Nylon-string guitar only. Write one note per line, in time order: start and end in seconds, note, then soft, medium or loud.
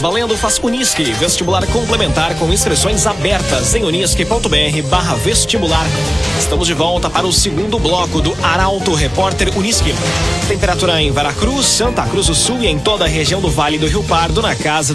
0.26 0.39 D#4 medium
0.26 0.39 G4 medium
0.26 0.39 A#4 medium
0.46 0.59 D#4 medium
0.46 0.59 G4 medium
0.46 0.59 C5 medium
0.66 0.85 D#4 medium
0.66 0.85 G4 medium
0.66 0.85 C5 loud
0.66 0.85 F5 medium
0.87 1.06 D#5 medium
0.98 1.04 D#4 medium
0.98 1.04 G4 medium
0.98 1.04 C5 medium
1.07 1.20 D#4 medium
1.07 1.20 G4 medium
1.07 1.20 A#4 loud
1.07 1.26 D5 medium
1.28 1.41 D#4 medium
1.28 1.40 G4 medium
1.28 1.41 A#4 medium
1.28 1.47 C5 medium
1.48 1.55 D#4 medium
1.48 1.54 G4 medium
1.48 1.59 A#4 medium
1.48 1.55 C5 medium
1.59 1.69 D#4 loud
1.59 1.69 G4 medium
1.59 1.69 A#4 loud
1.89 2.01 D#4 medium
1.89 2.01 G4 medium
1.89 2.01 A#4 medium
2.08 2.22 D#4 medium
2.08 2.22 G4 medium
2.08 2.22 C5 medium
2.29 2.48 D#4 medium
2.29 2.47 G4 medium
2.29 2.48 A#4 medium
2.59 2.66 D#4 medium
2.59 2.66 G4 medium
2.59 2.66 C5 medium
2.70 2.83 D#4 medium
2.70 2.83 G4 medium
2.70 2.83 C5 medium
2.89 3.03 D#4 medium
2.89 3.03 G4 medium
2.89 3.03 A#4 medium
3.10 3.17 D#4 medium
3.10 3.17 G4 medium
3.10 3.17 A#4 medium
3.21 3.31 D#4 medium
3.21 3.31 G4 medium
3.21 3.31 C5 medium
3.51 3.64 D#4 medium
3.51 3.64 G4 medium
3.51 3.64 C5 medium
3.72 3.85 D#4 medium
3.72 3.85 G4 medium
3.72 3.84 A#4 medium
3.92 4.10 D#4 medium
3.92 4.10 G4 medium
3.92 4.11 D#5 loud
4.23 4.29 D#4 medium
4.23 4.29 G4 medium
4.23 4.29 C5 medium
4.33 4.46 D#4 medium
4.33 4.45 G4 medium
4.33 4.46 D5 medium
4.53 4.66 D#4 loud
4.53 4.66 G4 medium
4.53 4.66 C5 loud
4.72 4.79 D#4 medium
4.72 4.79 G4 medium
4.72 4.80 D#5 medium
4.84 4.93 D#4 medium
4.84 4.93 G4 medium
4.84 4.93 C5 medium
5.14 5.27 D#4 medium
5.14 5.27 G#4 medium
5.14 5.27 C5 medium
5.34 5.47 D#4 medium
5.34 5.47 G#4 medium
5.34 5.47 C5 medium
5.54 5.73 D#4 medium
5.54 5.73 G#4 medium
5.54 5.73 C5 medium
5.85 5.91 D#4 medium
5.85 5.91 G#4 medium
5.85 5.91 C5 medium
5.95 6.08 D#4 medium
5.95 6.08 G#4 medium
5.95 6.08 C5 medium
6.15 6.28 D#4 medium
6.15 6.28 G#4 medium
6.15 6.28 C5 medium
6.35 6.42 D#4 medium
6.35 6.42 G#4 medium
6.35 6.42 C5 medium
6.46 6.56 D#4 medium
6.46 6.56 G#4 medium
6.46 6.56 C5 loud
6.76 6.89 D4 medium
6.76 6.89 F4 medium
6.76 6.89 A#4 medium
6.96 7.09 D4 medium
6.96 7.09 F4 medium
6.96 7.09 A#4 loud
7.16 7.35 D4 loud
7.16 7.35 F4 loud
7.16 7.35 G#4 loud
7.48 7.54 D4 medium
7.48 7.54 F4 medium
7.48 7.54 G#4 medium
7.57 7.71 D4 loud
7.57 7.70 F4 medium
7.57 7.70 G#4 medium
7.77 7.90 D4 medium
7.77 7.91 F4 medium
7.77 7.91 A#4 loud
7.98 8.05 D4 medium
7.98 8.05 F4 medium
7.98 8.05 A#4 medium
8.09 8.19 D4 medium
8.09 8.18 F4 medium
8.09 8.19 A#4 medium
8.39 8.52 C#4 medium
8.39 8.52 F#4 medium
8.39 8.52 A#4 medium
8.58 8.72 C#4 medium
8.58 8.72 F#4 medium
8.58 8.72 G#4 medium
8.80 8.98 C#4 medium
8.80 8.98 F#4 medium
8.80 8.98 G#4 medium
9.11 9.17 C#4 medium
9.11 9.17 F#4 medium
9.11 9.17 A#4 medium
9.21 9.33 C#4 medium
9.21 9.33 F#4 medium
9.21 9.34 A#4 medium
9.41 9.54 C#4 medium
9.41 9.54 F#4 medium
9.41 9.54 A#4 medium
9.61 9.68 C#4 medium
9.61 9.68 F#4 medium
9.61 9.68 A#4 medium
9.72 9.81 C#4 medium
9.72 9.81 F#4 medium
9.72 9.82 A#4 medium
10.02 10.15 C4 medium
10.02 10.15 D#4 medium
10.02 10.15 G#4 medium
10.22 10.35 C4 medium
10.22 10.35 D#4 medium
10.22 10.35 G#4 medium
10.42 10.61 C4 medium
10.42 10.61 D#4 medium
10.42 10.61 F4 loud
10.73 10.79 C4 medium
10.73 10.79 D#4 medium
10.73 10.79 G#4 loud
10.83 10.96 C4 medium
10.83 10.96 D#4 medium
10.83 10.96 G#4 loud
11.04 11.17 C4 medium
11.04 11.16 D#4 medium
11.04 11.17 G#4 loud
11.24 11.30 C4 medium
11.24 11.31 D#4 medium
11.24 11.31 A#4 loud
11.35 11.44 C4 medium
11.35 11.44 D#4 medium
11.35 11.44 G#4 medium
11.64 11.77 D4 medium
11.64 11.77 F4 medium
11.64 11.77 A#4 medium
11.85 11.98 D4 medium
11.85 11.98 F4 medium
11.85 11.98 A#4 medium
12.05 12.23 D4 medium
12.05 12.23 F4 medium
12.05 12.24 A#4 medium
12.36 12.42 D4 medium
12.36 12.42 F4 medium
12.36 12.42 A#4 medium
12.45 12.58 D4 medium
12.45 12.58 F4 medium
12.45 12.58 A#4 medium
12.66 12.79 D4 medium
12.66 12.79 F4 medium
12.66 12.79 C5 medium
12.86 12.93 D4 medium
12.86 12.93 F4 medium
12.86 12.93 A#4 medium
12.97 13.07 D4 medium
12.97 13.07 F4 medium
12.97 13.07 A#4 medium
13.27 13.40 D#4 medium
13.27 13.40 G4 medium
13.27 13.40 A#4 medium
13.47 13.60 D#4 medium
13.47 13.60 G4 medium
13.47 13.60 A#4 medium
13.68 13.86 D#4 loud
13.68 13.86 G4 medium
13.68 13.86 A#4 loud
13.99 14.05 D#4 medium
13.99 14.05 G4 medium
13.99 14.05 A#4 loud
14.09 14.21 D#4 medium
14.09 14.21 G4 medium
14.09 14.22 A#4 loud
14.28 14.41 D#4 medium
14.28 14.42 G4 medium
14.28 14.42 A#4 loud
14.49 14.56 D#4 medium
14.49 14.56 G4 medium
14.49 14.56 A#4 medium
14.60 14.63 D#4 medium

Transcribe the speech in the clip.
valendo, faz Unisque. Vestibular complementar com inscrições abertas em unisque.br barra vestibular. Estamos de volta para o segundo bloco do Arauto Repórter Unisque. Temperatura em Veracruz, Santa Cruz do Sul e em toda a região do Vale do Rio Pardo na casa